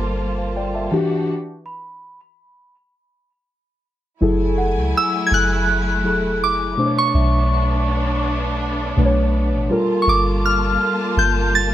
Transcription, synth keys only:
0.00 0.94 G3 medium
0.00 0.94 F4 medium
0.00 0.94 A4 medium
0.00 0.94 A#4 loud
0.00 0.39 C5 loud
0.38 0.56 C5 medium
0.38 0.55 F5 medium
0.56 0.74 D5 medium
0.56 0.74 G5 medium
0.75 1.09 E5 medium
0.75 1.09 A5 medium
0.92 1.21 E3 loud
0.92 1.22 D4 medium
0.92 1.22 F#4 medium
0.92 1.22 G4 loud
4.21 5.11 F#3 medium
4.21 5.11 E4 medium
4.21 5.12 G#4 medium
4.21 5.12 A4 loud
6.04 6.72 F#3 medium
6.04 6.72 E4 medium
6.04 6.72 G#4 medium
6.04 6.73 A4 medium
6.77 7.95 B2 medium
6.77 7.95 A3 medium
6.77 7.95 D4 medium
6.77 6.85 C5 medium
6.86 7.99 C#5 medium
8.97 9.64 B2 medium
8.97 9.65 A3 medium
8.97 9.65 D4 medium
8.97 9.05 B4 medium
9.05 9.69 C#5 loud
9.70 10.87 G3 loud
9.70 10.88 F4 medium
9.70 10.88 A4 medium
9.70 10.88 A#4 loud

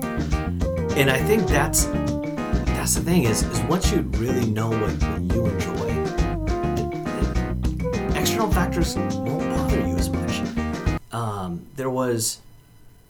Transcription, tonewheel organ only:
0.02 0.21 F3 medium
0.02 0.21 A#3 medium
0.02 0.21 D#4 medium
0.02 0.21 G4 medium
0.61 0.66 D#4 medium
0.61 0.66 G4 medium
0.77 0.94 F3 medium
0.77 0.94 A#3 medium
0.77 0.94 D#4 medium
0.77 0.94 G4 medium
1.35 1.48 F3 medium
1.35 1.48 A#3 medium
1.35 1.48 D#4 medium
1.35 1.48 G4 medium
1.78 1.97 G#3 medium
1.78 1.97 B3 medium
1.78 1.97 D#4 medium
1.78 1.97 F4 medium
2.37 2.64 G#3 medium
2.37 2.64 B3 medium
2.37 2.64 D#4 medium
2.37 2.64 F4 medium
3.24 3.56 G#3 medium
3.24 3.56 B3 medium
3.24 3.57 D#4 medium
3.24 3.57 F4 loud
4.28 4.41 F3 medium
4.28 4.41 A#3 medium
4.28 4.41 D#4 medium
4.28 4.41 G4 loud
4.71 4.90 F3 loud
4.71 4.90 A#3 medium
4.71 4.90 D#4 medium
4.71 4.90 G4 loud
5.30 5.35 D#4 medium
5.30 5.35 G4 medium
5.45 5.63 F3 medium
5.45 5.63 A#3 medium
5.45 5.63 D#4 medium
5.45 5.63 G4 medium
6.04 6.17 F3 medium
6.04 6.17 A#3 medium
6.04 6.17 D#4 medium
6.04 6.17 G4 medium
6.47 6.66 G#3 medium
6.47 6.66 B3 medium
6.47 6.66 D#4 medium
6.47 6.66 F4 medium
7.05 7.33 G#3 medium
7.05 7.33 B3 medium
7.05 7.33 D#4 medium
7.05 7.33 F4 medium
7.94 8.26 G#3 medium
7.94 8.25 B3 medium
7.94 8.26 D#4 medium
7.94 8.25 F4 medium
8.95 9.09 F3 medium
8.95 9.10 A#3 medium
8.95 9.10 D#4 medium
8.95 9.09 G4 medium
9.39 9.59 F3 medium
9.39 9.59 A#3 medium
9.39 9.59 D#4 medium
9.39 9.59 G4 medium
9.97 10.03 D#4 medium
9.97 10.03 G4 loud
10.13 10.32 F3 medium
10.13 10.31 A#3 medium
10.13 10.31 D#4 medium
10.13 10.32 F4 medium
10.72 10.86 F3 loud
10.72 10.86 A#3 medium
10.72 10.86 D#4 medium
10.72 10.86 G4 loud

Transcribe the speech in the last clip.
and I think that's that's the thing is is once you really know what, what you enjoy, it, it, external factors won't bother you as much. Um, there was,